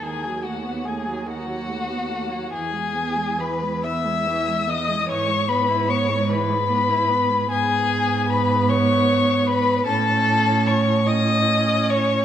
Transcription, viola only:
X:1
M:6/8
L:1/16
Q:3/8=49
K:E
V:1 name="Viola" clef=bass
D, F, A, B, A, F, D, F, A, B, A, F, | E, G, B, G, E, G, B, G, E, G, B, G, | E, G, B, E B, G, E, G, B, E B, G, | B,12 |
C6 C6 |]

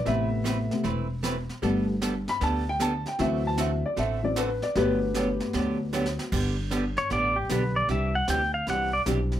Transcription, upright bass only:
X:1
M:4/4
L:1/8
Q:"Swing" 1/4=153
K:G
V:1 name="Upright bass" clef=bass
A,,,4 E,,,4 | G,,,4 D,,4 | D,,4 A,,,4 | G,,,4 D,,4 |
G,,,4 A,,,2 B,,,2 | C,,2 D,,2 C,,2 B,,,2 |]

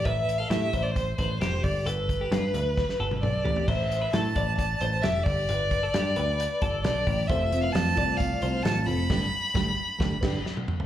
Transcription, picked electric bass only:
X:1
M:4/4
L:1/16
Q:1/4=133
K:Gmix
V:1 name="Picked electric bass" clef=bass
A,,,4 A,,2 A,,,4 A,,,2 F,,,2 G,,,2 | G,,,4 G,,2 D,,3 z G,,,2 B,,,2 A,,,2 | A,,,4 A,,2 A,,,4 A,,,2 F,,,2 G,,,2 | G,,,4 G,,2 D,,3 z G,,,2 B,,,2 A,,,2 |
F,,,4 F,,2 C,,4 C,,2 A,,,2 F,,,2 | G,,,2 z2 G,,,2 z2 G,,,2 G,,,2 z4 |]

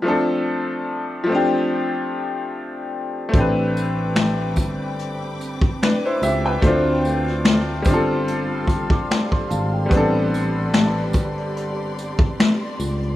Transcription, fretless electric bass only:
X:1
M:4/4
L:1/16
Q:"Swing 16ths" 1/4=73
K:Am
V:1 name="Fretless electric bass" clef=bass
z16 | A,,,6 G,,,4- G,,, z3 ^C,,2 | D,,6 G,,,4- G,,, z3 ^G,,,2 | A,,,6 G,,,4- G,,, z3 ^C,,2 |]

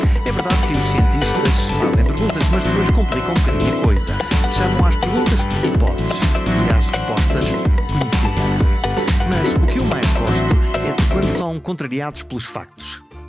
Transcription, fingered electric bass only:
X:1
M:4/4
L:1/8
Q:"Swing 16ths" 1/4=126
K:Dmix
V:1 name="Fingered electric bass" clef=bass
G,, G,,, G,, G,,, G,, G,,, G,, G,,, | D,, A,,, D,, A,,, D,, A,,, D,, A,,, | G,, G,,, G,, G,,, G,, G,,, G,, G,,, | D,, A,,, D,, A,,, D,, A,,, D,, A,,, |
G,, G,,, G,, G,,, G,, G,,, G,, G,,, | D,, A,,, D,, A,,, D,, A,,, D,, A,,, |]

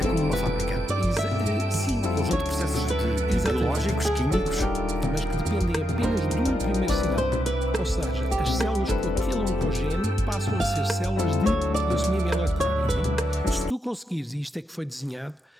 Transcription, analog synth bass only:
X:1
M:4/4
L:1/8
Q:1/4=105
K:C
V:1 name="Analog synth bass" clef=bass
F,,,3 G,,4 F,, | D,,6- D,, _E,,,- | _E,,,3 F,,3 _E,, _B,,, | C,,6- C,, F,,,- |
F,,,3 G,,4 F,, | D,,6- D,, _E,,, |]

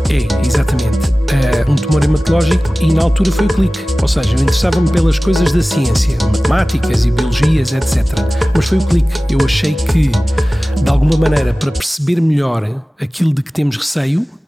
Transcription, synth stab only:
X:1
M:4/4
L:1/16
Q:"Swing 16ths" 1/4=122
K:C#m
V:1 name="Synth stab"
z2 [G,CEB] z12 z | z2 [G,CEB] z12 z | z8 z3 [G,CEB] z2 [G,CEB] z | z2 [G,CEB] z12 z |
z2 [G,CEB] z12 z | z2 [G,CEB] z12 z |]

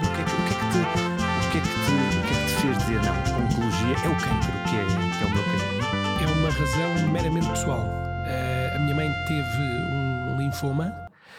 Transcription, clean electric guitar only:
X:1
M:4/4
L:1/16
Q:1/4=130
K:F
V:1 name="Clean electric guitar"
A G A2 G A G A2 c c A c z2 c | =B A B2 d B A G2 F F G F G2 A | A c A2 G A G2 A F2 A G A c c | d =B A B A G B2 c2 A G F G A2 |
[FAcf]16- | [FAcf]16 |]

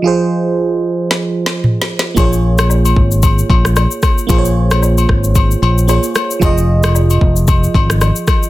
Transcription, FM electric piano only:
X:1
M:4/4
L:1/8
Q:"Swing 16ths" 1/4=113
K:Bbm
V:1 name="FM electric piano"
[F,FAc]8 | [B,FAd]8 | [B,FAcd]6 [B,FAd]2 | [F,FAe]8 |]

